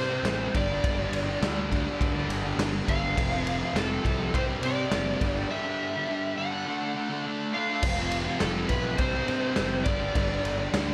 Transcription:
Already playing: C3 G3 C5
0.09 G3 C4
0.23 A1 C3 G3, snare, ride
0.28 C4
0.53 G1 G2 D3 G3 D5, kick, ride
0.68 D3 G3
0.83 G1 G2 D3 G3, kick, ride
0.98 D3 G3
1.12 G1, ride
1.27 D3 G3
1.40 D2 G2 D3 G3, snare, ride
1.70 G2 D3 G3, kick, ride
1.84 D3 G3
2.00 D2, kick, ride
2.13 D3 G3
2.28 G1 G2 D3 G3, ride
2.42 D3 G3
2.55 G1 G2 D3 G3, snare
2.59 ride
2.86 G1 G2 D3 G3, kick, ride
2.90 F5
3.01 D3 G3
3.16 F1 F2 C3 F3, kick, ride
3.30 C3 F3
3.47 ride
3.59 C3 F3
3.73 F1 F2 C3 F3 A4, snare, ride
4.03 C2 F2 C3 F3, kick, ride
4.17 C3 F3
4.32 C2 C3 G3 C4 C5, kick, ride
4.46 G3 C4
4.62 C3 G3 C4 D5, ride
4.76 G3 C4
4.91 F#1 C3 G3 C4, snare, ride
5.21 G1 G2 D3 G3, kick, ride
5.35 D3 G3
5.49 G2 D3 G3 E5
5.63 D3 G3
5.93 D3 G3
6.07 G2 D3 G3
6.36 G2 D3 G3 F#5
6.51 D3 G3
6.65 D3 A3 D4
6.81 A3 D4
6.94 D3 A3 D4
7.09 A3 D4
7.24 D3 A3 D4
7.53 D3 A3 D4 F5
7.68 A3 D4
7.82 F1 F2 C3 F3, kick, crash
7.96 C3 F3
8.11 ride
8.24 C3 F3
8.39 F1 F2 C3 F3 A4, snare, ride
8.68 B1 F2 C3 F3 B4, kick, ride
8.84 C3 F3
8.98 C2 C3 G3 C4 C5, kick, ride
9.13 G3 C4
9.27 C3 G3 C4, ride
9.42 G3 C4
9.56 F#1 C3 G3 C4, snare, ride
9.84 G1 G2 D3 D5, kick, ride
9.88 G3
10.00 D3 G3
10.14 G1 G2 D3 G3, kick, ride
10.28 D3 G3
10.44 G1, ride
10.57 D3 G3
10.71 D2 G2 D3 G3, snare, ride

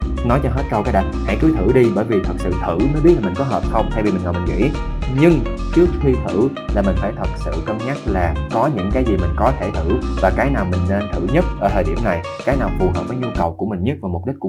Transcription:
0.02 C2 G#3 C4 D#4 F4, kick, shaker
0.17 C#5, shaker
0.29 C#2 C5, kick, high agogo, shaker
0.57 A#4, kick, cross-stick, shaker
0.73 G#4, high agogo, shaker
0.85 C#2, cross-stick, low woodblock, shaker
1.00 G#3 C4 D#4 F4 C5
1.12 A#1 G#3 C4 C#4 F4, open hi-hat, high agogo, shaker
1.28 C#5, cross-stick, shaker
1.41 G#3 C4 C#4 F4, kick, hi-hat pedal, high agogo, shaker
1.56 G#4
1.68 A#4, shaker
1.83 G#3 C4 C#4 F4, cross-stick, high agogo, shaker
1.96 shaker
2.12 D#5, high agogo
2.24 G#1 G#3 C4 C#4 F4, kick, cross-stick, shaker
2.39 C#5, shaker
2.51 A#4, kick, high agogo, shaker
2.79 F1 G#4, kick, cross-stick, shaker
2.96 high agogo, shaker
3.07 cross-stick, low woodblock, shaker
3.23 G#3 C4 C#4 F4 A#4
3.35 C#5, open hi-hat, high agogo, shaker
3.51 cross-stick, shaker
3.63 D#1 F#3 A#3 C#4 F4, kick, hi-hat pedal, high agogo, shaker
3.79 G#4
3.91 A#4, shaker
4.06 F#3 A#3 C#4 F4, cross-stick, high agogo, shaker
4.19 shaker
4.34 A#4, high agogo
4.46 F#1 F#3 A#3 C#4 F4, kick, open hi-hat, shaker
4.61 G#4, shaker
4.74 D#1 A#4, kick, cross-stick, hi-hat pedal, high agogo, shaker
5.02 G#4, kick, cross-stick, shaker
5.18 A#4, high agogo, shaker
5.30 F1, cross-stick, low woodblock, shaker
5.45 F#3 A#3 C#4 F4 C#5
5.57 F1, open hi-hat, high agogo, shaker
5.73 A#4, cross-stick, shaker
5.85 C#2 G#3 C4 D#4 F4, kick, hi-hat pedal, high agogo, shaker
6.01 G#4
6.13 C5, shaker
6.28 G#3 C4 D#4 F4, cross-stick, high agogo, shaker
6.41 shaker
6.57 D#5, high agogo
6.69 A#1 G#3 C4 D#4 F4, kick, cross-stick, shaker
6.83 C#5, shaker
6.96 C5, kick, high agogo, shaker
7.24 G#1 A#4, kick, cross-stick, shaker
7.41 high agogo, shaker
7.52 cross-stick, low woodblock, shaker
7.67 G#3 C4 D#4 F4 C5
7.79 C#5, open hi-hat, high agogo, shaker
7.95 cross-stick, shaker
8.07 C#2 G#3 C4 D#4 F4, kick, hi-hat pedal, high agogo, shaker
8.23 G#4
8.35 C5, shaker
8.50 G#3 C4 D#4 F4, cross-stick, high agogo, shaker
8.63 shaker
8.79 D#5, high agogo
8.91 C2 G#3 C4 D#4 F4, kick, shaker
9.06 C#5, shaker
9.18 C#2 C5, kick, high agogo, shaker
9.46 A#4, kick, cross-stick, shaker
9.62 G#4, high agogo, shaker
9.74 C#2, cross-stick, low woodblock, shaker
9.89 G#3 C4 D#4 F4 C5
10.01 A#1 G#3 C4 C#4 F4, open hi-hat, high agogo, shaker
10.17 C#5, cross-stick, shaker
10.30 G#3 C4 C#4 F4, kick, hi-hat pedal, high agogo, shaker
10.45 G#4
10.57 A#4, shaker
10.72 G#3 C4 C#4 F4, cross-stick, high agogo, shaker
10.85 shaker
11.01 D#5, high agogo
11.13 G#1 G#3 C4 C#4 F4, kick, cross-stick, shaker
11.28 C#5, shaker
11.41 A#4, kick, high agogo, shaker
11.68 F1 G#4, kick, cross-stick, shaker
11.85 high agogo, shaker
11.97 cross-stick, low woodblock, shaker
12.12 A#4
12.24 C#5, open hi-hat, high agogo, shaker
12.39 cross-stick, shaker
12.52 D#1 F#3 A#3 C#4 F4, kick, hi-hat pedal, high agogo, shaker
12.67 G#4
12.80 A#4, shaker
12.94 F#3 A#3 C#4 F4, cross-stick, high agogo, shaker
13.07 shaker
13.23 D#5, high agogo
13.35 F#1 F#3 A#3 C#4 F4, kick, cross-stick, open hi-hat, shaker

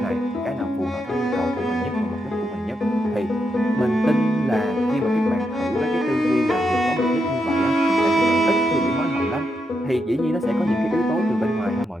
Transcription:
Already playing: G#3
0.10 B3
0.35 E4
0.60 C#4
0.84 C#4
1.08 B3 G#4
1.32 B3 C#4
1.57 B3 G#4
1.82 B3
1.94 A3
2.06 G#3
2.31 G#4
2.81 A3 B3
3.05 G#3 G#4
3.30 B3
3.54 A3 B3
3.78 F#4
4.04 B3
4.52 B3 A4
4.77 B3
4.89 C#4
5.01 A3 A4
5.26 B3
5.39 B3
5.52 C#4
5.76 B3 A4
6.01 D#4
6.24 B3
6.49 F#4 A4
6.73 B3
6.99 B3 E4
7.24 E4
7.47 C#4
7.89 G3
7.96 G#3 G#4
8.21 B3
8.45 B3 G#4
8.71 B3 C#4
9.20 G#4
9.70 B3
9.94 G#4
10.19 B3
10.43 G#3 B3
10.68 A3 E4
10.91 B3
11.16 A3
11.42 G#4
11.65 G#3 B3

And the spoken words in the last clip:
này, cái nào phù hợp với nhu cầu của mình nhất và mục đích của mình nhất. Thì mình tin là khi mà các bạn thử với cái tư duy làm việc có mục đích như vậy á, là các bạn ít khi bị hối hận lắm thì dĩ nhiên nó sẽ có những cái yếu tố từ bên ngoài ha mọi